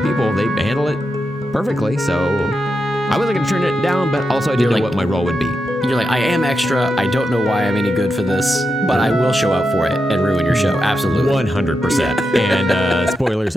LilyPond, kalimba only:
<<
  \new Staff \with { instrumentName = "Kalimba" } { \time 6/8 \key cis \dorian \tempo 4. = 73 gis16 gis'8 gis8 gis'8 gis16 gis'8 gis8 | cis'8 gis'16 cis'8 gis'8 gis8 gis'16 gis8 | cis'8 gis'16 cis'8 gis'8 gis8 gis'16 gis8 | b8 fis'16 b8 b'8 b8 b'16 b8 |
b8 fis'16 b8 b'8 b8 b'16 b8 | cis'8 gis'16 cis'8 gis'8 gis8 gis'16 gis8 | cis'8 gis'16 cis'8 gis'8 gis8 gis'16 gis8 | b8 fis'16 b8 b'8 b8 b'16 b8 | }
  \new Staff \with { instrumentName = "Kalimba" } { \clef bass \time 6/8 \key cis \dorian cis4. cis4. | cis4. cis4. | cis4. cis4. | b,4. b,4. |
b,4. b,4. | cis4. cis4. | cis4. cis4. | b,4. b,4. | }
>>